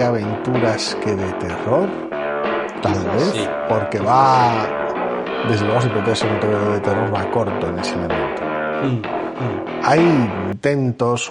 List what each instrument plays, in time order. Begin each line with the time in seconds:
0.22 picked electric bass E1, closed hi-hat
0.54 snare, closed hi-hat
0.86 picked electric bass G1, closed hi-hat
1.18 picked electric bass F#1, closed hi-hat
1.50 picked electric bass E1, kick, closed hi-hat
1.82 closed hi-hat
2.12 picked electric bass D2, closed hi-hat
2.44 snare, closed hi-hat
2.75 picked electric bass E1, closed hi-hat
3.06 picked electric bass C#2, closed hi-hat
3.38 picked electric bass D2, kick, closed hi-hat
3.69 kick, closed hi-hat
4.00 picked electric bass C2, closed hi-hat
4.32 snare
4.48 snare
4.63 picked electric bass D2
4.79 mid tom
4.95 picked electric bass B1, mid tom
5.11 floor tom
5.26 picked electric bass C2, kick, crash
5.58 picked electric bass C2, closed hi-hat
5.89 picked electric bass C2, closed hi-hat
6.20 picked electric bass C2, snare, closed hi-hat
6.52 picked electric bass C2, closed hi-hat
6.83 picked electric bass G2, closed hi-hat
7.15 picked electric bass G1, kick, closed hi-hat
7.46 picked electric bass G1, closed hi-hat
7.78 picked electric bass G1, closed hi-hat
8.10 picked electric bass G1, snare, closed hi-hat
8.41 picked electric bass D#2, closed hi-hat
8.73 closed hi-hat
9.04 picked electric bass E1, kick, closed hi-hat
9.35 picked electric bass E1, closed hi-hat
9.67 picked electric bass E1, closed hi-hat
9.97 picked electric bass E1, snare, closed hi-hat
10.28 picked electric bass E1, closed hi-hat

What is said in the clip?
aventuras que de terror, tal vez, porque va, desde luego si pretende ser un TV de terror, va corto en ese elemento. Mm, mm. Hay intentos